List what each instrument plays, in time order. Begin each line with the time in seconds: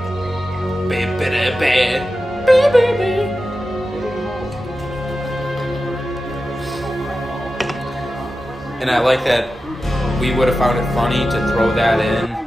Already playing: double bass section F#1, cello section F#2, harp F#2 F#3 A#3 A#4, viola section F#4, violin section A#4, oboe D#5
0.92 violin section A#4 D#5, oboe F#5
1.96 harp G#2
2.00 harp F3
2.05 harp C#4
2.09 harp G#4
2.13 double bass section G#1, cello section G#2, viola section F4, violin section G#4 C#5, oboe F5
2.75 viola section G#4
3.20 harp G#2
3.25 harp F#3
3.29 harp C4
3.34 harp G#4
3.38 viola section F#4, violin section F#4 C5, oboe D#5
4.01 violin section G#4, oboe C5
4.48 harp C#3
4.52 harp F3
4.57 harp C#4
4.61 cello section C#3, viola section F4, harp G#4, oboe C5
4.66 double bass section C#2, violin section F4 G#4
5.96 violin section F4 G#4, oboe C#5
9.65 harp C#3
9.70 harp F3
9.75 harp C#4
9.79 bassoon F3, french horn section F3, viola section F4, harp G#4, violin section C#5, flute section C#6, concert bass drum, crash
9.83 double bass section C#2, cello section C#2, timpani C#3, french horn section G#4, violin section G#4, oboe G#4, clarinet F5
11.05 clarinet C#5, flute section F6
11.93 flute section C#6
12.22 flute section D#6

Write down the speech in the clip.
baby, baby, baby. Big hole. And I like that we would have found it funny to throw that in